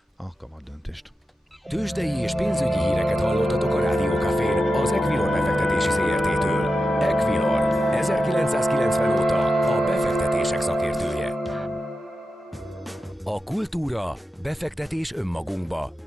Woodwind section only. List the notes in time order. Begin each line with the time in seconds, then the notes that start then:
1.67 D2 D3 F3 C5 E5
3.33 G3 F4 A4
5.00 D3 E4 B4
6.67 D2 A3 C5 E5
8.34 D3 A3 F4 C5 E5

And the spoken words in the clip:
a kamat döntést. Tőzsdei és pénzügyi híreket hallottatok a Rádiókafén az Equilor befektetési ZRT-től. Equilor, 1990 óta a befektetések szakértője. A kultúra, befektetés önmagunkba.